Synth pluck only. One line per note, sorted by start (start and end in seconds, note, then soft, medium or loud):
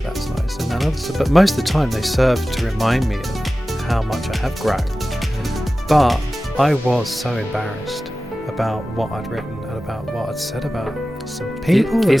0.04 0.12 F#4 medium
0.15 0.23 D4 loud
0.26 0.34 F#4 medium
0.37 0.42 G4 medium
0.48 0.56 B4 medium
0.59 0.64 G4 medium
0.70 0.78 F#4 loud
0.81 0.89 D4 loud
0.92 1.00 F#4 medium
1.03 1.08 G4 medium
1.15 1.22 B4 loud
1.26 1.30 G4 medium
1.37 1.44 F#4 loud
1.48 1.55 D4 medium
1.59 1.66 F#4 medium
1.70 1.74 G4 loud
1.81 1.88 B4 loud
1.92 1.96 G4 medium
2.03 2.10 F#4 loud
2.14 2.21 D4 medium
2.25 2.32 F#4 medium
2.36 2.40 G4 loud
2.47 2.54 B4 loud
2.58 2.62 G4 medium
2.69 2.76 F#4 loud
2.80 2.88 D4 loud
2.91 2.99 F#4 medium
3.02 3.07 A4 loud
3.13 3.21 D5 loud
3.24 3.29 A4 medium
3.35 3.43 F#4 loud
3.46 3.54 D4 loud
3.57 3.65 F#4 medium
3.68 3.73 A4 loud
3.79 3.87 D5 loud
3.90 3.95 A4 medium
4.01 4.09 F#4 medium
4.12 4.20 D4 loud
4.23 4.31 F#4 medium
4.35 4.39 A4 loud
4.45 4.53 D5 loud
4.57 4.61 A4 medium
4.68 4.75 F#4 loud
4.79 4.86 D4 loud
4.90 4.97 F#4 medium
5.01 5.05 A4 medium
5.12 5.19 D5 loud
5.23 5.27 A4 medium
5.34 5.41 F#4 loud
5.45 5.52 D4 loud
5.56 5.63 F#4 medium
5.67 5.71 A4 loud
5.78 5.85 D5 loud
5.89 5.93 A4 medium
6.00 6.07 F#4 medium
6.11 6.18 D4 loud
6.22 6.29 F#4 medium
6.33 6.37 A4 loud
6.44 6.52 D5 loud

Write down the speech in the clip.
that was nice, and then others. But most of the time they served to remind me of how much I have grown. Yeah. But I was so embarrassed about what I'd written and about what I'd said about some people. It